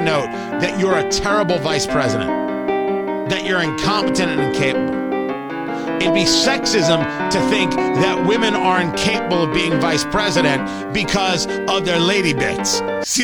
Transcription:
0.00 0.12 G3 soft
0.00 0.12 A#3 medium
0.00 0.12 G4 medium
0.12 1.85 A#2 medium
0.33 0.71 G3 soft
0.52 1.29 D4 soft
0.72 1.09 G3 soft
0.91 1.22 G4 medium
1.10 1.47 G3 soft
1.30 1.89 D4 medium
1.49 1.88 G3 soft
1.70 1.89 G4 medium
1.88 3.60 C3 medium
2.08 2.47 G3 medium
2.28 3.06 D#4 medium
2.48 2.86 G3 medium
2.68 2.99 G4 medium
2.87 3.25 G3 medium
3.07 3.64 D#4 medium
3.26 3.64 G3 soft
3.45 3.64 G4 medium
3.64 5.27 D#3 medium
3.83 4.19 G3 medium
4.02 4.73 C4 medium
4.20 4.54 G3 medium
4.38 4.67 G4 medium
4.55 4.91 G3 medium
4.74 5.30 C4 medium
4.92 5.30 G3 medium
5.12 5.31 G4 medium
5.29 6.96 C#3 medium
5.50 5.86 E3 medium
5.68 6.43 A#3 medium
5.87 6.25 E3 medium
6.06 6.37 E4 medium
6.26 6.61 E3 medium
6.44 7.00 A#3 medium
6.63 7.00 E3 medium
6.82 7.01 E4 medium
7.01 8.69 D3 medium
7.19 7.57 F#3 medium
7.39 8.15 C4 medium
7.58 7.96 F#3 medium
7.78 8.09 F#4 medium
7.97 8.34 F#3 medium
8.16 8.73 C4 medium
8.36 8.73 F#3 medium
8.55 8.74 F#4 medium
8.74 9.30 G2 medium
8.94 9.12 G3 medium
9.13 9.30 G3 medium
9.13 9.30 A#3 medium
9.32 9.90 D#3 medium
9.52 9.70 G3 medium
9.71 9.89 G3 medium
9.71 9.89 C4 medium
9.92 10.55 D3 medium
10.14 10.34 F#3 medium
10.35 10.55 F#3 medium
10.35 10.55 C4 medium
10.58 12.54 G2 medium
10.80 11.25 G3 medium
11.04 11.93 A#3 medium
11.27 11.71 G3 soft
11.49 11.85 G4 medium
11.72 12.15 G3 medium
11.94 12.58 A#3 medium
12.16 12.58 G3 medium
12.37 12.58 G4 soft
12.59 13.04 G2 medium
12.73 13.04 A#4 medium
12.88 13.04 D5 medium

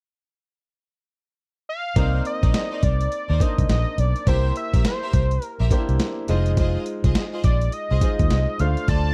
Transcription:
1.69 2.22 F5 loud
1.96 2.20 C2 loud
1.96 2.81 A#3 medium
1.96 2.81 C4 medium
1.96 2.17 D#4 medium
1.96 2.81 D#4 medium
1.96 2.17 A#4 medium
1.96 2.17 C5 medium
1.96 2.81 C5 medium
1.96 2.17 D5 medium
1.96 kick medium
1.96 closed hi-hat medium
2.25 2.86 D#5 loud
2.25 closed hi-hat medium
2.42 2.52 A#1 medium
2.42 2.58 D#4 medium
2.42 2.58 A#4 medium
2.42 2.59 C5 medium
2.42 2.59 D5 medium
2.42 kick medium
2.42 closed hi-hat soft
2.54 snare loud
2.54 closed hi-hat medium
2.71 2.87 D#4 medium
2.71 2.87 A#4 medium
2.71 2.88 C5 medium
2.71 2.88 D5 medium
2.83 3.06 C2 medium
2.83 3.43 D5 loud
2.83 kick medium
2.83 closed hi-hat medium
3.01 closed hi-hat medium
3.12 closed hi-hat medium
3.29 3.39 D#2 medium
3.29 3.45 D#4 medium
3.29 3.45 A#4 medium
3.29 3.45 C5 medium
3.29 3.45 D5 medium
3.40 4.05 A#3 medium
3.40 4.05 D4 medium
3.40 4.05 D#4 medium
3.40 4.05 C5 medium
3.40 3.70 D#5 loud
3.40 kick medium
3.40 closed hi-hat medium
3.58 3.67 C2 medium
3.58 kick medium
3.58 closed hi-hat soft
3.69 3.84 A#1 medium
3.69 4.01 D#5 loud
3.69 snare loud
3.69 closed hi-hat medium
3.98 4.13 B1 medium
3.98 4.29 D5 medium
3.98 closed hi-hat medium
4.16 closed hi-hat medium
4.27 4.50 C2 loud
4.27 5.12 A#3 medium
4.27 5.12 E4 medium
4.27 4.48 G4 medium
4.27 5.12 G4 medium
4.27 4.48 A#4 medium
4.27 4.48 C5 medium
4.27 4.56 C5 loud
4.27 5.12 C5 medium
4.27 4.48 E5 loud
4.27 kick medium
4.27 closed hi-hat medium
4.56 4.83 E5 medium
4.56 closed hi-hat medium
4.73 4.83 A#1 medium
4.73 4.89 G4 medium
4.73 4.89 A#4 medium
4.73 4.90 C5 medium
4.73 4.90 E5 medium
4.73 kick medium
4.73 closed hi-hat soft
4.85 5.45 C5 medium
4.85 snare loud
4.85 closed hi-hat medium
5.02 5.18 G4 medium
5.02 5.18 A#4 medium
5.02 5.18 C5 medium
5.02 5.19 E5 medium
5.13 5.37 C2 medium
5.13 kick medium
5.13 closed hi-hat medium
5.31 closed hi-hat medium
5.42 5.68 A#4 medium
5.42 closed hi-hat medium
5.60 5.69 A#1 medium
5.60 5.76 G4 medium
5.60 5.76 A#4 medium
5.60 5.76 C5 medium
5.60 5.76 E5 medium
5.71 6.29 A#3 medium
5.71 5.79 D4 medium
5.71 6.29 G4 medium
5.71 6.29 C5 loud
5.71 kick medium
5.71 closed hi-hat medium
5.78 6.32 E4 medium
5.89 5.98 C2 medium
5.89 closed hi-hat soft
5.99 snare medium
5.99 closed hi-hat medium
6.28 6.76 F1 loud
6.28 7.23 G#3 medium
6.28 7.23 D#4 medium
6.28 6.50 F4 medium
6.28 7.23 F4 medium
6.28 6.50 G#4 medium
6.28 6.50 C5 medium
6.28 7.23 C5 loud
6.28 6.50 D#5 medium
6.28 closed hi-hat medium
6.46 closed hi-hat medium
6.57 6.78 F4 medium
6.57 6.78 G#4 medium
6.57 6.78 C5 medium
6.57 6.79 D#5 medium
6.57 kick loud
6.57 closed hi-hat medium
6.86 closed hi-hat medium
7.04 7.13 C2 medium
7.04 7.20 F4 medium
7.04 7.20 G#4 medium
7.04 7.20 C5 medium
7.04 7.20 D#5 medium
7.04 kick medium
7.04 closed hi-hat medium
7.15 snare loud
7.15 closed hi-hat medium
7.33 7.49 F4 medium
7.33 7.49 G#4 medium
7.33 7.49 C5 medium
7.33 7.49 D#5 medium
7.44 7.68 A#1 medium
7.44 7.75 D5 medium
7.44 kick medium
7.44 closed hi-hat medium
7.61 closed hi-hat medium
7.72 8.62 D#5 loud
7.72 closed hi-hat medium
7.90 8.00 C2 medium
7.90 8.06 F4 medium
7.90 8.07 G#4 medium
7.90 8.07 C5 medium
7.90 8.07 D#5 medium
8.01 8.60 G#3 medium
8.01 8.60 D#4 medium
8.01 8.59 F4 medium
8.01 8.59 C5 medium
8.01 kick medium
8.01 closed hi-hat medium
8.19 8.29 D#2 medium
8.19 kick medium
8.19 closed hi-hat soft
8.30 8.45 C2 medium
8.30 snare loud
8.30 closed hi-hat medium
8.59 8.74 D2 medium
8.59 9.13 A3 medium
8.59 9.13 D4 medium
8.59 9.13 F4 medium
8.59 9.13 C5 medium
8.59 8.88 F5 loud
8.59 closed hi-hat medium
8.77 closed hi-hat soft
8.88 9.12 D2 loud
8.88 9.09 F4 medium
8.88 9.09 A4 medium
8.88 9.09 C5 medium
8.88 9.09 D5 medium
8.88 9.13 A5 loud
8.88 kick medium
8.88 closed hi-hat medium

